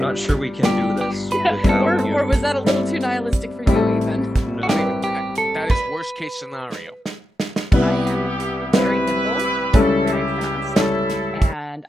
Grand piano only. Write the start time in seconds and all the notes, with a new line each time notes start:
Already playing: G1 G2 G3 D4 F4 G4 B4
0.62 G1 G2 G3 D4 F4 G4
1.64 G1 G2 G3 C4 E4 A4
1.73 B4
2.64 G3 C4 E4 D5
3.66 A1 A2 G3 C4 E4 G4
3.75 A4
4.69 G3 C4 E4 A#4
4.77 B4
7.72 C2 C3 G3 B3 E4 B4
8.73 G3 C4 E4 B4
9.73 C#2 C#3 G3 C#4 E4 A4
10.75 G3 C#4 E4 A4